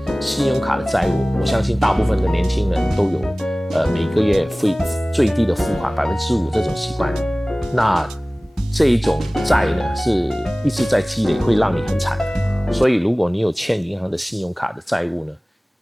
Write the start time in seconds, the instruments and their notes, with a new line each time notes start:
0.06 upright bass C#2, grand piano D3 A3 C4 D#4 F4 G#4 B4 D#5, open hi-hat
0.39 grand piano C#3 G#3 B3 C#4 E4 C#5
0.54 closed hi-hat
0.86 grand piano E4 E5, open hi-hat
0.97 grand piano F#5
1.02 upright bass C2, grand piano G4 A#4 E5 G5, open hi-hat
1.34 grand piano D3 A#3 C4 G4
1.48 grand piano E4 E5, closed hi-hat
1.82 grand piano F#4 A#4 D#5 F#5, snare, ride
1.95 upright bass B1, grand piano D#3 A#3 B3 F#4
2.27 grand piano A#4 D#5 A#5
2.44 closed hi-hat
2.75 grand piano D#3 A#3 B3 F#4 D#5 F#5, open hi-hat
2.90 upright bass F#2, snare, open hi-hat
3.23 grand piano D#4 D#5, kick
3.38 grand piano C#4 A#4 C#5, closed hi-hat
3.70 snare, open hi-hat
3.84 upright bass F2, grand piano D#3 G#3 B3 D#4 F4 G#4 B4, open hi-hat
4.18 grand piano C#4 G#4 C#5
4.32 upright bass B2, closed hi-hat
4.65 grand piano D#4 D#5, open hi-hat
4.79 upright bass E2, grand piano E4 G#4 B4 E5, open hi-hat
5.27 grand piano D4 D5, closed hi-hat
5.58 upright bass D2, grand piano D#3 F#3 C#4 D#4 F4 A#4 C#5 F5, kick, ride
5.73 upright bass D#2
6.05 grand piano A#4 F#5 A#5
6.21 closed hi-hat
6.53 grand piano F#4 C#5 F#5, open hi-hat
6.68 upright bass A#1, open hi-hat
6.99 grand piano D#3 F#3 C#4 F4 D#5
7.03 grand piano D#4
7.15 grand piano C#4 C#5, closed hi-hat
7.47 grand piano F4 G#4 B4 F5
7.62 upright bass C#2, open hi-hat
7.79 snare
7.95 snare
8.10 closed hi-hat
8.42 muted upright bass stroke
8.57 upright bass G#1, open hi-hat
9.04 grand piano G#5, snare
9.20 snare
9.35 grand piano C#3 G#3 C4 F4 F#5, snare
9.49 upright bass C#2, grand piano C5 F5, kick, crash
9.80 grand piano G#5
9.98 grand piano F#5, closed hi-hat
10.30 grand piano F5, open hi-hat
10.45 upright bass G#1, grand piano C5 D#5, open hi-hat
10.77 grand piano C#5, snare, ride
11.24 grand piano D#3 G#3 B3 F#4 C5, open hi-hat
11.40 upright bass G#1, grand piano F#4 A#4, open hi-hat
11.73 grand piano B4
11.87 upright bass F#1, grand piano C#5, closed hi-hat
12.20 grand piano B4 E5, open hi-hat
12.35 upright bass G1, open hi-hat
12.67 grand piano E3 A3 B3 F4 D5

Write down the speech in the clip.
信用卡的债务，我相信大部分的年轻人都有。呃，每个月付最低的付款百分之五这种习惯，那这一种债呢是一直在积累，会让你很惨的。所以，如果你有欠银行的信用卡的债务呢，